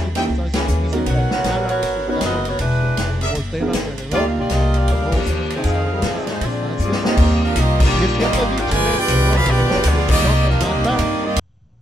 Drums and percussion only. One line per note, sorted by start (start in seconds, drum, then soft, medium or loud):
0.15 snare soft
0.15 ride medium
0.29 kick soft
0.53 snare medium
0.53 ride medium
0.68 hi-hat pedal medium
0.93 ride soft
1.06 kick soft
1.06 ride medium
1.31 snare medium
1.44 kick soft
1.44 snare medium
1.44 hi-hat pedal soft
1.44 ride medium
1.69 ride soft
1.83 kick soft
1.83 ride medium
2.21 kick soft
2.21 snare medium
2.21 hi-hat pedal medium
2.21 ride medium
2.45 ride soft
2.59 kick soft
2.59 ride medium
2.97 kick soft
2.97 snare medium
2.97 hi-hat pedal soft
2.97 ride medium
3.21 ride soft
3.35 kick soft
3.35 ride medium
3.73 kick soft
3.73 snare medium
3.73 hi-hat pedal medium
3.73 ride medium
3.98 ride soft
4.11 kick soft
4.11 ride medium
4.49 kick soft
4.49 snare medium
4.49 hi-hat pedal medium
4.49 ride medium
4.74 ride soft
4.88 kick soft
4.88 ride medium
5.12 kick medium
5.12 crash medium
5.26 hi-hat pedal medium
5.50 ride medium
5.64 kick soft
5.64 ride medium
6.02 kick soft
6.02 snare medium
6.02 hi-hat pedal medium
6.02 ride medium
6.27 snare soft
6.27 ride soft
6.41 kick soft
6.41 ride medium
6.79 hi-hat pedal soft
6.92 snare medium
7.05 snare medium
7.17 kick medium
7.17 crash medium
7.56 kick soft
7.56 hi-hat pedal medium
7.56 ride medium
7.80 kick loud
7.80 crash loud
8.19 snare soft
8.32 kick soft
8.32 hi-hat pedal medium
8.32 ride medium
8.57 ride medium
8.70 kick soft
8.70 ride medium
9.08 kick soft
9.08 hi-hat pedal medium
9.08 ride medium
9.33 ride medium
9.46 kick soft
9.46 ride medium
9.70 snare medium
9.83 kick soft
9.83 hi-hat pedal medium
9.83 ride medium
10.08 kick loud
10.08 crash loud
10.60 kick soft
10.60 hi-hat pedal medium
10.60 ride medium
10.84 ride medium
10.99 kick soft
10.99 ride medium
11.36 hi-hat pedal medium
11.36 ride medium